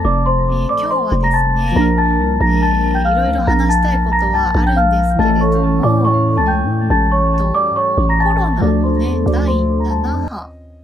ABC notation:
X:1
M:4/4
L:1/16
Q:1/4=140
K:Dm
V:1 name="Celesta"
[dd']2 [cc']4 [dd']2 [cc']3 [bb'] [aa']4 | [bb']2 [aa']4 [bb']2 [aa']3 [gg'] [ff']4 | [bb']2 [aa']4 [bb']2 [aa']3 [gg'] [ff']4 | [aa']2 [^c^c']4 [dd']2 [cc']3 [aa'] [gg']4 |
[aa']2 [^c^c']4 [dd']2 [cc']3 [bb'] [aa']4 | [dd']2 [cc']4 [dd']2 [cc']3 [bb'] [aa']4 |]
V:2 name="Synth keys"
[F,A,CA]16 | [F,B,DB]16- | [F,B,DB]16 | [E,A,^CA]16- |
[E,A,^CA]16 | [F,A,DA]16 |]
V:3 name="808-style bass" clef=bass
F,,,6 z4 F,,,6 | B,,,4 C,,2 B,,,8 D,, B,,, | B,,,8 C,, B,,, B,,,6 | A,,,6 A,,4- A,, ^C,,2- C,,/2 A,,2- A,,/2 |
A,,,6 z4 A,,,6 | D,,4 E,,2 D,,8 F,, D,, |]